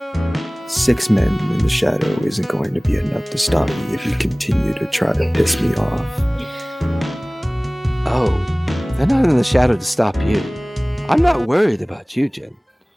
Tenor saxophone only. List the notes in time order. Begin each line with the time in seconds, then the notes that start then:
Already playing: C#4
0.35 E4
0.77 F#4
2.02 A3
2.43 B3
2.85 G#3
3.68 B3
4.52 C#4
4.93 B3
5.35 B3
6.18 C#4
7.02 E4
7.43 F#4
8.68 A3
9.10 B3
10.35 G#3
11.19 B3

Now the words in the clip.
Six men in the shadow isn't going to be enough to stop me if you continue to try to piss me off. Oh, they're not in the shadow to stop you. I'm not worried about you, Jen.